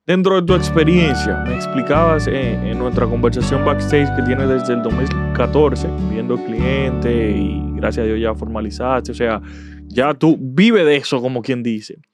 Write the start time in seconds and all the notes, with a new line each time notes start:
0.49 D2 D3 F#3 A3 D4 F#4 D5
0.97 F#3 A3 D4 F#4 A4 D5 F#5
1.46 F#3 A3 D4 F#4 E5
1.94 A1 D3 F#3 A3 D4 F#4 D5
2.42 B1 F#3 A3 D4 F#4
2.73 A3 D4 F#4
2.92 A1 F#3 A3 D4 F#4
3.40 G1 G2 D3 G3 B3 D4 G4 A4 D5
3.67 B4
3.88 G3 B3 D4 G4 F#5
4.19 G3 B3 D4 G4
4.38 G3 B3 D4 G4 E5
4.89 D2 D3 F#3 A3 D4 F#4 A4 D5
4.94 D5
5.42 F#3 A3 D4 F#4
5.78 A3 D4 F#4
5.98 F#3 A3 D4 F#4
6.36 A3 D4 F#4
6.56 D2 D3 F#3
6.60 A3 D4 A4 D5
6.65 F#4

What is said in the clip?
Dentro de tu experiencia, me explicabas en, en, nuestra conversación backstage que tienes desde el 2014, viendo clientes y gracias a Dios ya formalizaste, o sea, ya tú vives de eso, como quien dice.